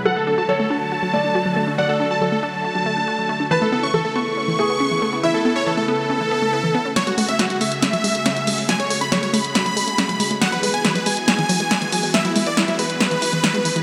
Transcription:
<<
  \new Staff \with { instrumentName = "Supersaw synth" } { \time 4/4 \key fis \minor \tempo 4 = 139 fis''16 a'16 a'16 a''16 a'16 a'16 a''2~ a''16 r16 | fis''16 a'16 a'16 a''16 a'16 a'16 a''2~ a''16 r16 | a''16 a'16 a'16 cis'''16 a'16 a'16 cis'''2~ cis'''16 r16 | e''16 a'16 a'16 cis''16 a'16 a'16 a'2~ a'16 r16 |
cis''16 fis'16 fis'16 e''16 fis'16 fis'16 e''2~ e''16 r16 | gis''16 cis''16 cis''16 b''16 cis''16 cis''16 b''2~ b''16 r16 | fis''16 b'16 b'16 gis''16 b'16 b'16 gis''2~ gis''16 r16 | e''16 e'16 e'16 d''16 e'16 e'16 b'2~ b'16 r16 | }
  \new Staff \with { instrumentName = "Felt piano" } { \time 4/4 \key fis \minor a'4 cis''4. d''4. | d''1 | b'4 a'4. gis'4. | e'1 |
r1 | r1 | r1 | r1 | }
  \new Staff \with { instrumentName = "Supersaw synth" } { \time 4/4 \key fis \minor << { <fis a'>1~ | <fis a'>1 | b'1~ | b'1 |
<gis gis'>1~ | <gis gis'>1~ | <gis gis'>1~ | <gis gis'>1 | } \\ { <d a fis'>1~ | <d a fis'>1 | <cis b e'>1~ | <cis b e'>1 |
<cis a fis'>1~ | <cis a fis'>1 | <e b fis'>1~ | <e b fis'>1 | } >> }
  \new Staff \with { instrumentName = "Synth arpeggio sound" } { \time 4/4 \key fis \minor fis16 a16 d'16 fis'16 fis16 a16 d'16 r16 fis'16 fis16 a16 d'16 fis'16 fis16 a16 d'16 | fis16 a16 d'16 fis'16 fis16 a16 d'16 r16 fis'16 fis16 a16 d'16 fis'16 fis16 a16 d'16 | e16 a16 b16 cis'16 e16 a16 b16 r16 cis'16 e16 a16 b16 cis'16 e16 a16 b16 | e16 a16 b16 cis'16 e16 a16 b16 r16 cis'16 e16 b16 a16 b16 e16 b16 cis'16 |
fis16 gis16 a16 cis'16 fis16 gis16 a16 r16 cis'16 fis16 gis16 a16 cis'16 fis16 gis16 a16 | fis16 gis16 a16 cis'16 fis16 gis16 a16 r16 cis'16 fis16 gis16 a16 cis'16 fis16 gis16 a16 | e16 fis16 gis16 b16 e16 fis16 gis16 r16 b16 e16 fis16 gis16 b16 e16 fis16 gis16 | e16 fis16 gis16 b16 e16 fis16 gis16 r16 b16 e16 e'16 e16 e16 gis16 e16 e16 | }
  \new DrumStaff \with { instrumentName = "Drums" } \drummode { \time 4/4 r4 r4 r4 r4 | r4 r4 r4 r4 | r4 r4 r4 r4 | r4 r4 r4 r4 |
<hh sn>16 hh16 hho16 hh16 <hh sn>16 hh16 hho16 hh16 <hh sn>16 hh16 hho16 hh16 <hh sn>16 hh16 hho16 hho16 | <hh sn>16 hh16 hho16 hh16 <hh sn>16 hh16 hho16 hh16 <hh sn>16 hh16 hho16 hh16 <hh sn>16 hh16 hho16 hh16 | <hh sn>16 hh16 hho16 hh16 <hh sn>16 hh16 hho16 hh16 <hh sn>16 hh16 hho16 hh16 <hh sn>16 hh16 hho16 hho16 | <hh sn>16 hh16 hho16 hh16 <hh sn>16 hh16 hho16 hh16 <hh sn>16 hh16 hho16 hh16 <hh sn>16 hh16 hho16 hh16 | }
>>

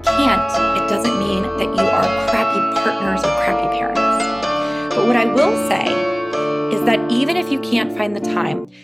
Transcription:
<<
  \new Staff \with { instrumentName = "Bouzouki" } { \time 9/8 \key d \minor \tempo 4. = 42 e''8 e''8 d''8. e''16 f''16 e''8 e''8 d''8. e''16 f''16 | d''8 d''8 cis''8 cis''8 d''4. r4 | }
  \new Staff \with { instrumentName = "Bouzouki" } { \time 9/8 \key d \minor cis'8 cis'8 a8. cis'16 cis'16 cis'8 cis'8 bes8. cis'16 d'16 | a8 bes8 a8 a8 a4. r4 | }
  \new Staff \with { instrumentName = "Nylon-string guitar" } { \time 9/8 \key d \minor a,8 <cis a e'>8 e,8 <a cis' e'>8 a,8 <a cis' e'>8 e,8 <cis e' a'>8 <a cis' e'>8 | d8 <d' f' a'>8 a,8 <a d' f'>8 d8 <a d' f'>8 a,8 <a d' f'>8 <a d' f'>8 | }
>>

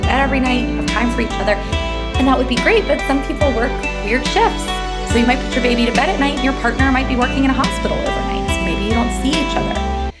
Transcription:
<<
  \new Staff \with { instrumentName = "Clean electric guitar" } { \time 4/4 \key a \dorian \tempo 4 = 71 g'8 d'8 e'8 g'8 e'8 fis'8 e'8 g'8 | g'8 d'8 e'8 fis'8 d'8 e'8 d'8 fis'8 | g'8 d'8 e'8 g'8 e'8 fis'8 e'8 g'8 | }
  \new Staff \with { instrumentName = "Clean electric guitar" } { \time 4/4 \key a \dorian <a, e g c' e' a'>2 <g c' e' a'>4 <g c' e' a'>4 | <g d' fis' b'>8 <d' fis' b'>4. <g d' fis' b'>4 <g d' fis' b'>4 | <a, e g c' e' a'>2 <g c' e' a'>4 <g c' e' a'>4 | }
  \new Staff \with { instrumentName = "String machine" } { \time 4/4 \key a \dorian <g a c'>1 | <g d' a' b' fis''>1 | <g a c'>1 | }
  \new Staff \with { instrumentName = "Sub bass" } { \clef bass \time 4/4 \key a \dorian a,,8 a,,8 a,,8 g,,8 a,,8 a,,8 g,,8 fis,,8 | g,,8 g,,8 g,,8 fis,,8 g,,8 g,,8 fis,,8 g,,8 | a,,8 a,,8 a,,8 g,,8 a,,8 a,,8 g,,8 c,8 | }
  \new DrumStaff \with { instrumentName = "Drums" } \drummode { \time 4/4 <bd cymr>8 cymr8 <cymr sn tamb>8 cymr8 <bd cymr>8 <bd cymr>8 <cymr sn tamb>8 cymr8 | <bd cymr>8 cymr8 <cymr sn tamb>8 cymr8 <bd cymr>8 cymr8 <cymr sn tamb>8 cymr8 | <bd cymr>8 cymr8 <cymr sn tamb>8 cymr8 <bd cymr>8 <bd cymr>8 <cymr sn tamb>8 cymr8 | }
>>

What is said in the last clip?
bed every night and you have time for each other. And that would be great, but some people work weird shifts so you might put your baby to bed at night and your partner might be working in a hospital overnight. So maybe you don't see each other.